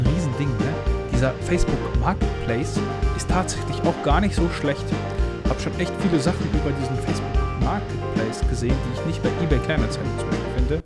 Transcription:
<<
  \new Staff \with { instrumentName = "Grand piano" } { \time 4/4 \key g \phrygian \tempo 4 = 111 <g' bes' d''>16 r16 <g' bes' c''>8 r16 <g' bes' d''>8 r16 <g' bes' d''>8 r16 <g' bes' d''>16 r16 <g' bes' c''>8 r16 | <g' aes' f''>16 r16 <g' aes' f''>8 r16 <g' aes' f''>8 r16 <g' aes' f''>8 r16 <g' aes' f''>16 r16 <g' aes' f''>8 r16 | <g' bes' d''>16 r16 <g' bes' d''>8 r16 <g' bes' d''>8 r16 <g' bes' d''>8 r16 <g' bes' d''>16 r16 <g' bes' d''>8 r16 | <g' aes' f''>16 r16 <g' aes' f''>8 r16 <g' aes' f''>8 r16 <g' aes' f''>8 r16 <g' aes' c''>16 r16 <g' aes' f''>8 r16 |
<g' bes' d''>16 r16 <g' bes' d''>8 r16 <g' bes' d''>8 r16 <g' bes' d''>8 r16 <g' bes' d''>16 r16 <g' bes' d''>8 r16 | }
  \new Staff \with { instrumentName = "Grand piano" } { \clef bass \time 4/4 \key g \phrygian g,4. r2 r8 | r1 | g,4. r2 r8 | r1 |
g,4. r2 r8 | }
  \new Staff \with { instrumentName = "Clean electric guitar" } { \time 4/4 \key g \phrygian r4 <bes d' g'>8 r4. <bes d' g'>8 r8 | r4 <aes c' g'>8 r4. <aes c' g'>8 r8 | r4 <bes d' g'>8 r4. <bes d' g'>8 r8 | r4 <aes c' g'>8 r4. <aes c' g'>8 r8 |
r4 <bes d' g'>8 r4. <bes d' g'>8 r8 | }
  \new Staff \with { instrumentName = "Saxophone section" } { \time 4/4 \key g \phrygian <d' g' c''>8. <d' g' bes'>16 <bes d' g'>8 <bes d' g'>8 <g bes d'>8 <bes d' f'>4 r8 | <f' g' bes'>8. <c' f' aes'>16 <aes c' g'>8 <aes c' g'>8 <aes c' ees'>8 <aes c' f'>4 r8 | <d' g' bes'>8. <bes d' g'>16 <bes d' f'>8 <bes d' f'>8 <bes d' g'>8 <bes d' f'>4 r8 | <f' g' bes'>8. <c' f' aes'>16 <aes c' g'>8 <aes c' g'>8 <aes c' ees'>8 <aes c' f'>4 r8 |
<d' g' c''>8. <d' g' bes'>16 <bes d' g'>8 <bes d' g'>8 <g bes d'>8 <bes d' f'>4 r8 | }
  \new Staff \with { instrumentName = "Picked electric bass" } { \clef bass \time 4/4 \key g \phrygian g,,8. aes,,16 g,,8 bes,,8 bes,,8 g,,8 bes,,8 e,,8 | f,,8. aes,,16 g,,8 f,,8 aes,,8 g,,8. r16 f,,16 ges,,16 | g,,8. aes,,16 g,,8 bes,,8 r16 g,16 ees,16 f,16 d,16 r16 e,,8 | f,,8. aes,,16 g,,8 f,,8 aes,,8 g,,8. r16 f,,16 ges,,16 |
r8. aes,,16 g,,8 bes,,8 bes,,8 g,,8 bes,,8 e,,8 | }
  \new DrumStaff \with { instrumentName = "Drums" } \drummode { \time 4/4 <hh bd sn>8 hh16 hh16 <hh sn>16 sn16 <hh bd>8 <hh bd sn>8 hh8 <hh sn>8 <hh bd>8 | <hh bd sn>8 hh16 hh16 <hh sn>16 <hh sn>16 <hh bd>8 <hh bd sn>8 hh8 <hh sn>8 <hh bd>8 | <hh bd sn>8 hh16 hh16 <hh sn>8 <hh bd>8 <hh bd sn>8 hh8 sn16 sn16 sn16 sn16 | <hh bd sn>8 hh16 hh16 <hh sn>8 <hh bd>8 <hh bd sn>8 hh8 <hh sn>8 <hh bd>8 |
<hh bd sn>8 hh16 hh16 <hh sn>16 sn16 <hh bd>8 <hh bd sn>8 hh8 <hh sn>8 <hh bd>8 | }
>>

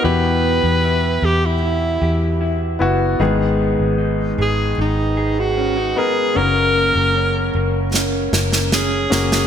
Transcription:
<<
  \new Staff \with { instrumentName = "Alto saxophone" } { \time 4/4 \key gis \minor \tempo 4 = 76 b'4. g'16 e'4. r8. | r4. gis'8 dis'8. fis'8. gis'8 | ais'2 r4 gis'4 | }
  \new Staff \with { instrumentName = "Clean electric guitar" } { \time 4/4 \key gis \minor <e g'>8 b8 e'8 g'8 e'8 g'8 e'8 b8 | <gis, gis'>8 b8 dis'8 gis'8 dis'8 gis'8 cis'16 dis'16 b8 | <fis, ais'>8 ais8 cis'8 ais'8 cis'8 ais'8 cis'8 ais8 | }
  \new Staff \with { instrumentName = "Grand piano" } { \time 4/4 \key gis \minor <b e' g'>2 r4. <b e' fis'>8 | <b dis' gis'>2 r4. <b dis' ais'>8 | <cis' fis' ais'>2 r4. <cis' fis' ais'>8 | }
  \new Staff \with { instrumentName = "Grand piano" } { \clef bass \time 4/4 \key gis \minor b,4. r2 r8 | <gis, dis>4. r2 r8 | cis4. r2 r8 | }
  \new Staff \with { instrumentName = "Fingered electric bass" } { \clef bass \time 4/4 \key gis \minor e,8. e,8. e,4 e,4 fis,,8 | gis,,8. gis,,8. gis,,8 gis,,4. r8 | fis,,8. fis,,8. fis,,4 fis,,4 fis,,8 | }
  \new DrumStaff \with { instrumentName = "Drums" } \drummode { \time 4/4 r4 r4 r4 r4 | r4 r4 r4 r4 | r4 r4 sn8 sn16 sn16 sn8 sn16 sn16 | }
>>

